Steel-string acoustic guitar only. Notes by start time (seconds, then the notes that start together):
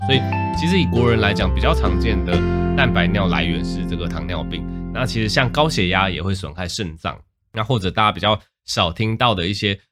Already playing: G2
0.12 E3 G3 C4 E4
0.53 F2
0.96 F3 A3 C4 F4
1.40 C3
1.85 F3 A3 C4 F4
2.32 F2 C3 F3 A3 C4 F4